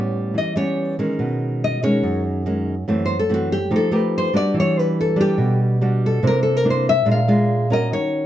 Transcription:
Already playing: A2 G3 B3 C#4
0.34 E3 D#5
0.56 G3 B3 C#4 C#5
0.99 D#3 G#3 C#4
1.19 B2
1.64 D#5
1.83 D#3 G#3 C#4 C#5
2.03 F#2
2.46 D#3 G#3 C#4
2.88 F#2 E3 A3 C4
3.06 C5
3.19 A4
3.29 E3 A3 C4
3.34 F#4
3.52 G4
3.71 F3 A3 D#4 G4
3.76 A4
3.91 A3 D#4 G4 B4
4.18 C5
4.33 G3 D4 F#4 D5
4.54 E3
4.60 C#5
4.79 B4
5.01 A4
5.16 G3 D4
5.21 G4
5.38 B2
5.81 G3 D4 F#4
6.06 A4
6.23 C3 A#3 D4 E4
6.27 A#4
6.43 A4
6.57 A#4
6.65 A#3 D4 E4
6.70 C5
6.89 E5
7.05 A#2 G#3 D4 F4
7.11 F5
7.28 G#3 D4 F4
7.70 C#4 F#4 A#4 D#5
7.92 D#3 C#5

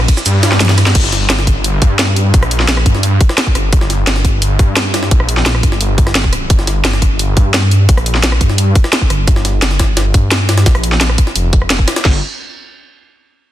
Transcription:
0.08 kick, closed hi-hat, ride
0.17 snare, shaker
0.26 G2, closed hi-hat, shaker
0.43 snare, closed hi-hat, ride, shaker
0.52 cross-stick, snare
0.60 snare, closed hi-hat, high tom, shaker
0.65 snare, closed hi-hat
0.69 snare, closed hi-hat
0.78 cross-stick, snare, closed hi-hat, ride, shaker
0.86 snare, closed hi-hat
0.95 G1, kick, closed hi-hat, crash
1.04 snare
1.12 snare, closed hi-hat
1.30 snare, closed hi-hat
1.39 snare
1.47 kick, closed hi-hat
1.64 closed hi-hat
1.82 G2, kick, closed hi-hat
1.99 snare, closed hi-hat
2.16 closed hi-hat
2.34 A#1, kick, closed hi-hat
2.43 cross-stick, closed hi-hat
2.51 closed hi-hat
2.60 snare
2.68 snare, closed hi-hat
2.77 cross-stick
2.86 G2, kick, closed hi-hat
2.95 snare
3.03 closed hi-hat
3.21 kick, closed hi-hat
3.29 cross-stick, snare
3.38 snare, closed hi-hat
3.47 kick
3.55 G1, cross-stick, closed hi-hat
3.73 G1, kick, closed hi-hat
3.81 snare
3.90 snare, closed hi-hat
4.07 snare, closed hi-hat
4.16 snare
4.25 kick, closed hi-hat
4.42 closed hi-hat
4.59 G2, kick, closed hi-hat
4.77 snare, closed hi-hat
4.94 snare, closed hi-hat
5.03 snare
5.11 A#1, kick, closed hi-hat
5.20 cross-stick
5.29 closed hi-hat
5.37 snare
5.46 snare, closed hi-hat
5.55 cross-stick
5.63 G1, kick, closed hi-hat
5.72 snare
5.81 G1, closed hi-hat
5.98 kick, closed hi-hat
6.07 cross-stick, snare
6.15 snare, closed hi-hat
6.24 kick
6.33 cross-stick, closed hi-hat
6.50 G1, kick, closed hi-hat
6.59 snare
6.67 snare, closed hi-hat
6.85 snare, closed hi-hat
6.93 snare
7.02 kick, closed hi-hat
7.19 closed hi-hat
7.37 G2, kick, closed hi-hat
7.54 snare, closed hi-hat
7.71 closed hi-hat
7.89 A#1, kick, closed hi-hat
7.97 cross-stick, closed hi-hat
8.06 closed hi-hat
8.15 snare
8.23 snare, closed hi-hat
8.32 cross-stick
8.41 G2, kick, closed hi-hat
8.50 snare
8.58 closed hi-hat
8.75 kick, closed hi-hat
8.84 cross-stick, snare
8.93 snare, closed hi-hat
9.02 kick
9.10 G1, cross-stick, closed hi-hat
9.27 G1, kick, closed hi-hat
9.36 snare
9.45 snare, closed hi-hat
9.62 snare, closed hi-hat
9.71 snare
9.79 kick, snare, closed hi-hat
9.97 snare, closed hi-hat
10.14 G2, kick, closed hi-hat
10.31 snare, closed hi-hat
10.49 snare, closed hi-hat
10.58 snare, closed hi-hat
10.66 A#1, kick, snare, closed hi-hat
10.75 cross-stick, closed hi-hat
10.84 closed hi-hat
10.92 snare
11.01 snare, closed hi-hat
11.10 cross-stick
11.18 kick, closed hi-hat
11.27 snare
11.36 F1, closed hi-hat
11.53 F1, kick, closed hi-hat
11.62 cross-stick
11.70 snare, closed hi-hat
11.79 kick
11.88 cross-stick, snare, closed hi-hat
11.96 snare, closed hi-hat
12.05 G1, kick, snare, crash

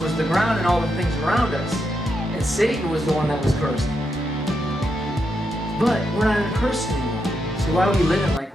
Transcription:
Already playing: A2 E3 A3 C4 C5 A5
0.00 A1 E3 A3 C4 E4 E5, open hi-hat
0.34 A1 A2 E3 A3 C4 E4 F#5, snare, open hi-hat
0.68 A1 E3 A3 C4 E4 G5, kick, open hi-hat
1.01 A1 A2 E3 A3 C4 E4, kick, open hi-hat
1.37 A1 E3 A3 C4 E4 G4 E5, kick, open hi-hat
1.70 A1 A2 E3 A3 C4 E4 C5, snare, open hi-hat
2.06 A1 E3 A3 C4 E4, kick, open hi-hat
2.40 D2 D3 A3 C4 D4 F#4 D5 A5, kick, open hi-hat
2.73 D2 A3 C4 D4 F#4, open hi-hat
3.09 D2 D3 A3 C4 D4 F#4, snare, open hi-hat
3.43 D2 A3 C4 D4 F#4, kick, open hi-hat
3.78 D2 D3 A3 C4 D4 F#4, kick, open hi-hat
4.13 D2 A3 C4 D4 F#4, open hi-hat
4.47 D2 D3 A3 C4 D4 F#4 D5, snare, open hi-hat
4.82 D2 A3 C4 D4 F#4 A4, kick, open hi-hat
5.17 A1 A2 E3 A3 C4 E4 A4 G5, kick, open hi-hat
5.51 A1 E3 A3 C4 E4, open hi-hat
5.85 A1 A2 E3 A3 C4 E4 B4, snare, open hi-hat
6.21 A1 E3 A3 C4 E4, kick, open hi-hat
6.54 A1 A2 E3 A3 C4 E4 A4, kick, open hi-hat
6.90 A1 E3 A3 C4 E4 G4, kick, open hi-hat
7.24 A1 A2 E3 A3 C4 E4 G4 C5, snare, open hi-hat
7.58 A1 E3 A3 C4 E4, kick, open hi-hat
7.93 G1 G2 D3 B3 D4 G4 D5 F#5 B5, kick, crash, tambourine
7.97 G3
8.26 E2 B3 E5, kick, tambourine, crash

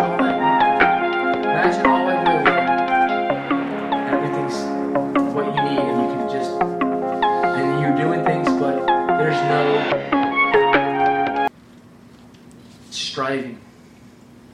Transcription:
Already playing: F4 G#4 F5
0.00 F1 F3 C4
0.19 C2 G#3 C4 F5
0.30 F1, kick
0.40 C4 A#5
0.60 F1 F4 G#5, kick, closed hi-hat
0.81 F3 F5 G5, snare, clap, closed hi-hat
1.01 F4 F5
1.13 closed hi-hat
1.23 C4
1.34 F1, kick, closed hi-hat
1.43 G#3 G#5, closed hi-hat
1.54 F2
1.64 F3, closed hi-hat
1.84 G#3 C4 A#5, cross-stick
2.05 C4 G#5
2.26 F4 G5 G#5, closed hi-hat
2.47 F3 F5, snare, clap, closed hi-hat
2.58 cross-stick
2.67 F4 G#5, closed hi-hat
2.78 closed hi-hat
2.88 C4 G5, closed hi-hat
3.09 G#3 F5, open hi-hat
3.29 C#3 C#4 F4 G#4 F5, downlifter
3.50 F3 C#4
3.71 G#3
3.91 C#4 G#5
4.12 C#3 F4
4.33 C#4
4.54 G#3
4.74 F3
4.95 C#3
5.15 F3 C#4
5.36 G#3
5.57 C#4 G#5
5.77 C#3 F4
5.99 C#4
6.19 G#3
6.40 F3
6.61 F3 C4
6.81 G#3 C4
7.02 C4
7.22 F4 G#5
7.43 F3 F5
7.63 F4
7.85 C4
8.05 G#3
8.26 F3
8.46 G#3 C4
8.68 C4
8.88 F4 G#5
9.09 F3 F5, reverse cymbal
9.29 F4
9.50 C4
9.71 G#3
9.92 C#2 C#3 C#4 F4 G#4 F5, kick, closed hi-hat, crash, impact
10.12 C#2 C#4 G#5
10.23 C#2, kick
10.33 C#6
10.54 C#3 G#4 A#5, kick, closed hi-hat
10.74 C#3 G#5, snare, clap, closed hi-hat
10.95 G5
11.06 closed hi-hat
11.27 C#2, kick, closed hi-hat
11.36 G#5, closed hi-hat

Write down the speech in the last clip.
all that gone. Imagine all that way where everything's what you need, and you can just and you're doing things, but there's no striving.